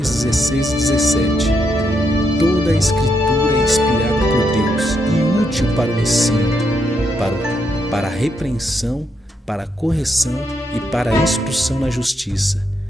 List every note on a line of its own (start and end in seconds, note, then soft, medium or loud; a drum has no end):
0.05 2.78 D2 medium
0.05 2.79 F2 medium
0.05 2.79 A3 medium
0.05 1.39 D4 loud
0.05 2.78 A4 medium
0.05 2.78 D5 medium
0.05 1.40 D5 medium
0.05 taiko medium
0.28 taiko mid soft
1.20 taiko mid soft
1.43 1.90 E4 loud
1.43 1.89 E5 medium
1.43 1.90 E5 medium
1.43 taiko medium
1.89 2.82 D4 loud
1.89 2.82 D5 medium
2.12 taiko medium
2.81 5.55 D2 medium
2.81 8.32 F2 medium
2.81 5.55 A3 medium
2.81 4.20 A4 loud
2.81 5.55 A4 medium
2.81 5.55 D5 medium
2.81 4.18 A5 loud
2.81 4.18 A5 medium
2.81 taiko medium
3.04 taiko mid soft
3.97 taiko mid soft
4.20 4.65 B4 loud
4.20 4.67 B5 medium
4.20 4.68 B5 medium
4.20 taiko medium
4.67 5.59 C4 loud
4.67 5.59 C5 medium
4.67 5.60 C5 loud
4.67 7.40 G#6 medium
4.89 taiko medium
5.58 8.32 A#1 medium
5.58 8.32 A#2 medium
5.58 8.32 C4 medium
5.58 6.98 D4 medium
5.58 8.32 A#4 medium
5.58 8.32 C5 medium
5.58 6.94 D5 medium
5.58 6.98 D5 medium
5.58 taiko medium
5.82 taiko mid soft
6.52 8.32 C7 soft
6.75 taiko mid soft
6.97 7.43 E4 medium
6.97 7.43 E5 medium
6.97 7.44 E5 medium
6.97 taiko medium
7.43 8.36 D4 medium
7.43 8.36 D5 medium
7.43 8.32 A5 soft
7.43 8.32 A6 medium
7.67 taiko medium
10.21 11.09 D4 medium
10.21 11.09 D5 medium
11.12 11.56 A1 medium
11.12 11.56 A2 medium
11.12 11.56 A3 medium
11.12 11.56 C4 medium
11.12 12.01 C4 medium
11.12 12.06 E4 medium
11.12 11.56 A4 medium
11.12 11.56 C5 medium
11.12 12.06 E5 medium
11.12 taiko medium
11.59 11.67 A1 medium
11.59 11.67 C5 soft
11.59 taiko low medium
11.83 taiko medium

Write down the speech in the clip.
16 e 17. Toda a escritura é inspirada por Deus e útil para o ensino, para, para a repreensão, para a correção e para a instrução na justiça,